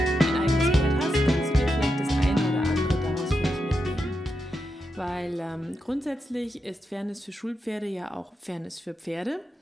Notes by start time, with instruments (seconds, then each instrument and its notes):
Already playing: picked electric bass C#2, clean electric guitar C#3 G#3 B3 E4, reed electric piano E3 B3 C#4 G#4, electric slide guitar F#4
0.06 closed hi-hat
0.21 clean electric guitar G#3, electric slide guitar E4, snare
0.47 picked electric bass C2, clean electric guitar E4, closed hi-hat
0.60 electric slide guitar F#4, closed hi-hat
0.73 picked electric bass C#2, clean electric guitar C#3, reed electric piano E3 B3 C#4 G#4, kick, closed hi-hat
1.01 clean electric guitar G#3, closed hi-hat
1.14 picked electric bass C#2, electric slide guitar G#4, snare, closed hi-hat
1.27 reed electric piano E3 B3 C#4 G#4, clean electric guitar E4, snare
1.55 picked electric bass C#2, clean electric guitar B3, kick, closed hi-hat
1.68 electric slide guitar E4, closed hi-hat
1.80 picked electric bass C#3, electric slide guitar C#4, clean electric guitar E4, closed hi-hat
2.07 picked electric bass C#2, clean electric guitar B3, closed hi-hat
2.22 kick, closed hi-hat
2.35 picked electric bass B2, clean electric guitar G#3, electric slide guitar D#4, snare
2.62 picked electric bass F1, clean electric guitar E4, closed hi-hat
2.76 electric slide guitar F#4, closed hi-hat
2.89 picked electric bass F#1, clean electric guitar F#2, reed electric piano E3 B3 C#4 F#4, kick, closed hi-hat
3.04 closed hi-hat
3.16 clean electric guitar E3, closed hi-hat
3.31 picked electric bass F#1, electric slide guitar G#4, kick, closed hi-hat
3.42 reed electric piano E3 B3 C#4 F#4, clean electric guitar C#4, snare
3.71 picked electric bass F#1, clean electric guitar B3, kick, closed hi-hat
3.85 electric slide guitar F#4, closed hi-hat
3.98 picked electric bass F#2, clean electric guitar C#4, electric slide guitar F#4, kick, closed hi-hat
4.12 closed hi-hat
4.26 picked electric bass F#1, clean electric guitar B3, kick, closed hi-hat
4.39 closed hi-hat
4.53 clean electric guitar E3, electric slide guitar E4, snare
4.80 picked electric bass F1, clean electric guitar C#4, closed hi-hat
4.93 electric slide guitar F#4, closed hi-hat
5.07 picked electric bass F#1, clean electric guitar F#2, reed electric piano E3 B3 C#4 F#4, electric slide guitar G#4, kick, closed hi-hat
5.34 clean electric guitar E3, closed hi-hat
5.49 picked electric bass F#1, electric slide guitar F#4, closed hi-hat
5.62 reed electric piano E3 B3 C#4 F#4, clean electric guitar C#4, electric slide guitar F#4, snare
5.89 picked electric bass F#1, clean electric guitar B3, kick, closed hi-hat
6.03 closed hi-hat
6.16 clean electric guitar B3, electric slide guitar E4, closed hi-hat
6.31 picked electric bass F#2, clean electric guitar C#4, closed hi-hat
6.44 picked electric bass F#1, clean electric guitar B3, kick, closed hi-hat
6.57 picked electric bass F#1, kick, closed hi-hat
6.70 picked electric bass G#1, clean electric guitar E3, snare
6.83 closed hi-hat
6.98 picked electric bass F#1, clean electric guitar C#4, closed hi-hat
7.11 picked electric bass F#1, closed hi-hat